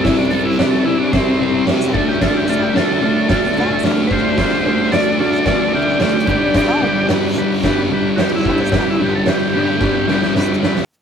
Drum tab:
CC |----------------|x---------------|----------------|x---------------|
HH |o---o---o---o---|----o---o---o---|o---o---o---o---|----o---o---o---|
SD |o---o---o---o---|o---o---o---o---|o---o---o---o---|o---o---o---o---|
BD |o-------o-----o-|o-------o-----o-|o-------o-----o-|o-------o-----o-|

CC |----------------|
HH |o---o-----------|
SD |o---o---o-ooo-oo|
BD |o-------o-------|